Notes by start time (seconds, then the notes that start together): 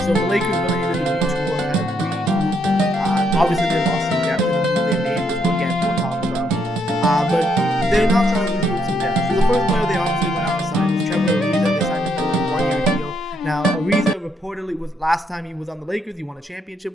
Already playing: G2 G4 C5
0.00 G4 C5 D#5, pandeiro
0.14 C3 C4 F4 A4 C5 F5, pandeiro
0.29 A4 C5 F5, pandeiro
0.40 A4, muted cavaquinho stroke, pandeiro
0.52 C4 F4 A4 C5 F5, pandeiro
0.68 C3 F4, pandeiro
0.82 A4 C5 F5, pandeiro
0.93 C4 F4 A4 C5 F5, pandeiro
1.05 A4 C5 F5, pandeiro
1.21 D3 C4 D4 F#4 A4 C5 D5 F#5, pandeiro
1.35 C5 D5 F#5, pandeiro
1.46 muted cavaquinho stroke, pandeiro
1.58 C4 F#4 A4 C5 D5 F#5, pandeiro
1.74 A2 F#4, pandeiro
1.88 C5 D5 F#5, pandeiro
1.99 C4 D4 F#4 A4 C5 D5 F#5, pandeiro
2.11 C5 D5 F#5, pandeiro
2.26 D3 G3 A#3 F4 G4 A#4 D5 G5, pandeiro
2.40 A#4 D5 G5, pandeiro
2.52 muted cavaquinho stroke, pandeiro
2.64 G3 A#3 F4 A#4 D5 G5, pandeiro
2.79 D3 D#5, pandeiro
2.93 A#4 D5 F5 G5, pandeiro
3.04 G3 A#3 F4 A#4 D5 G5, pandeiro
3.17 A#4 D5 G5, pandeiro
3.32 E3 A#3 C4 E4 G4 A#4 C5 E5, pandeiro
3.47 A#4 E5, pandeiro
3.58 F5, muted cavaquinho stroke, pandeiro
3.70 A#3 C4 G4 A#4 C5 E5, pandeiro
3.85 E3, pandeiro
4.00 A#4 C5 E5, pandeiro
4.10 A#3 C4 E4 G4 A#4 C5 E5, pandeiro
4.23 A#4 C5 E5, pandeiro
4.38 F3 A3 C4 F4 A4 C5 F5, pandeiro
4.52 A4 C5 F5, pandeiro
4.64 C5, muted cavaquinho stroke, pandeiro
4.75 A3 C4 F4 A4 C5 F5, pandeiro
4.91 C3 A4, pandeiro
5.05 A4 C5 F5, pandeiro
5.16 A3 C4 F4 A4 C5 F5, pandeiro
5.29 A4 C5 F5, pandeiro
5.44 F3 A3 C4 F4 A4 C5 F5, pandeiro
5.58 A4 C5 F5, pandeiro
5.69 muted cavaquinho stroke, pandeiro
5.82 A3 C4 F4 A4 C5 F5, pandeiro
5.97 C3, pandeiro
6.11 A4 C5 F5, pandeiro
6.22 A3 C4 F4 A4 C5 F5, pandeiro
6.35 A4 C5 F5, pandeiro
6.50 A#2 A3 D4 F4 A4 D5 F5 A#5, pandeiro
6.64 D5 F5 A#5, pandeiro
6.76 muted cavaquinho stroke, pandeiro
6.88 A3 D4 F4 D5 F5 A#5, pandeiro
7.03 F3 D#5, pandeiro
7.17 D5 F5 A#5, pandeiro
7.28 A3 D4 F4 A4 D5 F5 G5 A#5, pandeiro
7.41 D5 F5 A#5, pandeiro
7.56 C3 A#3 D#4 G4 A#4 C5 D#5, pandeiro
7.71 A#4 C5 D#5, pandeiro
7.82 F5, muted cavaquinho stroke, pandeiro
7.93 A#3 D#4 G4 A#4 C5 D#5, pandeiro
8.09 G3 A#4, pandeiro
8.23 A#4 C5 D#5, pandeiro
8.35 A#3 D#4 G4 A#4 C5 D#5, pandeiro
8.47 A#4 C5 D#5, pandeiro
8.62 C3 A3 F4 G4 A4 F5 A5, pandeiro
8.77 G4 F5 A5, pandeiro
8.88 A3 F4 G4, muted cavaquinho stroke, pandeiro
9.00 G4 F5 A5, pandeiro
9.15 C3 F5, pandeiro
9.30 A3 F4 G4 F5 G5 A5, pandeiro
9.41 G4 A4 F5 A5, pandeiro
9.53 G4 F5 A5, pandeiro
9.68 D3 F3 A#3 D4 F4 A#4 D5 F5, pandeiro
9.83 A#4 D5 F5, pandeiro
9.93 F3 A#3 F4 G5, muted cavaquinho stroke, pandeiro
10.06 A#4 D5 F5, pandeiro
10.22 D3, pandeiro
10.36 F3 A#3 F4 A#4 D5 F5, pandeiro
10.47 D4 A#4 D5 F5, pandeiro
10.58 A#4 D5 F5, pandeiro
10.74 D#3 G3 A#3 D4 D#4 G4 D5 D#5, pandeiro
10.88 D5 D#5, pandeiro
11.00 muted cavaquinho stroke, pandeiro
11.12 G3 A#3 G4 D5 D#5, pandeiro
11.27 A#2 C5, pandeiro
11.41 G4 D5 D#5, pandeiro
11.53 G3 A#3 D4 G4 D5 D#5, pandeiro
11.65 G4 D5 D#5, pandeiro
11.80 F3 C4 D#4 F4 G4 A4 C5 D#5, pandeiro
11.94 A4 C5 D#5, pandeiro
12.06 muted cavaquinho stroke, pandeiro
12.17 C4 D#4 A4 A#4 C5 D#5, pandeiro
12.34 C3, pandeiro
12.48 A4 C5 D#5, pandeiro
12.57 C4 D#4 F4 A4 C5 D#5, pandeiro
12.70 A4 C5 D#5, pandeiro
12.86 A#3 C4 D4 F4 A#4 C5 D5, pandeiro
13.40 D4
13.64 A#3 C4 D4 A#4 C5 D5, pandeiro
13.92 A#3 C4 D4 A#4 C5 D5, pandeiro
14.06 A#3 C4 D4 A#4 C5 D5, pandeiro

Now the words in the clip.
So the Lakers really needed to retool and kind of regroup. Uh, obviously, they lost some depth in the move they made, which again we'll talk about. Uh, but they're now trying to recoup some depth. So the first player they obviously went out and signed was Trevor Ariza. They signed him to a one-year deal. Now Ariza reportedly was last time he was on the Lakers, he won a championship